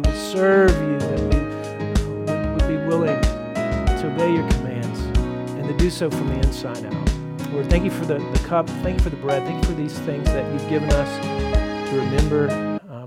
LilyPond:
<<
  \new Staff \with { instrumentName = "Violin section" } { \time 4/4 \key gis \minor \tempo 4 = 94 r1 | r1 | r1 | r1 |
<gis' gis''>1 | }
  \new Staff \with { instrumentName = "Grand piano" } { \time 4/4 \key gis \minor <dis' dis''>4 <cis' cis''>4 <dis' dis''>4. <dis' dis''>8 | <cis' cis''>8. <dis' dis''>8. <e' e''>8 <fis' fis''>8 <ais' ais''>4 r8 | r1 | r2 r8 <fis' fis''>4. |
<dis' dis''>4 <cis' cis''>4 <dis' dis''>4. <dis' dis''>8 | }
  \new Staff \with { instrumentName = "Grand piano" } { \clef bass \time 4/4 \key gis \minor r4. <gis, dis ais>2~ <gis, dis ais>8 | r8 <ais, ais cis'>8 r4 <ais, ais cis'>8 r4. | <b, fis dis'>4. <b, fis dis'>8 r2 | <b, fis dis'>1 |
<gis, dis ais>4. r2 r8 | }
  \new Staff \with { instrumentName = "Steel-string acoustic guitar" } { \time 4/4 \key gis \minor <gis dis' gis' ais'>8. <gis dis' gis' ais'>8. <gis, dis gis dis' gis' ais'>8 <gis dis' gis' ais'>8. <gis, dis gis dis' gis' ais'>8. <gis, dis gis dis' gis' ais'>8 | <gis cis' fis' ais'>8. <gis cis' fis' ais'>8. <ais, fis gis cis' fis' ais'>8 <gis cis' fis' ais'>8. <ais, fis gis cis' fis' ais'>8. <ais, fis gis cis' fis' ais'>8 | <fis cis' dis' b'>8. <fis cis' dis' b'>8. <b, dis fis cis' dis' b'>8 <fis cis' dis' b'>8. <b, dis fis cis' dis' b'>8. <b, dis fis cis' dis' b'>8 | <fis cis' dis' b'>8. <fis cis' dis' b'>8. <b, dis fis cis' dis' b'>8 <fis cis' dis' b'>8. <b, dis fis cis' dis' b'>8. <b, dis fis cis' dis' b'>8 |
<gis dis' gis' ais'>8. <gis dis' gis' ais'>8. <gis, dis gis dis' gis' ais'>8 <gis dis' gis' ais'>8. <gis, dis gis dis' gis' ais'>8. <gis, dis gis dis' gis' ais'>8 | }
  \new DrumStaff \with { instrumentName = "Drums" } \drummode { \time 4/4 <cymc bd>8 hh8 <hc hh bd sn>8 hh16 <sn tomfh>16 <hh bd>8 hh8 <hc hh bd sn>8 hh16 tomfh16 | <hh bd>8 hh8 <hc hh bd sn>8 hh16 <sn tomfh>16 <hh bd>8 hh8 <hc hh bd sn>8 hh16 tomfh16 | <hh bd>8 hh8 <hc hh bd sn>8 hh16 tomfh16 <hh bd>8 hh8 <hc hh bd sn>8 hh8 | <hh bd>8 hh8 <hc hh bd sn>8 hh16 tomfh16 <hh bd>8 hh8 <hc hh bd sn>8 hh8 |
<hh bd>8 hh8 <hc hh bd sn>8 hh16 <sn tomfh>16 <hh bd>8 hh8 <hc hh bd sn>8 hh8 | }
>>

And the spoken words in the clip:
would serve you, that we uh, would, would be willing uh, to obey your commands and to do so from the inside out. Lord, thank you for the, the cup. Thank you for the bread. Thank you for these things that you've given us to remember uh,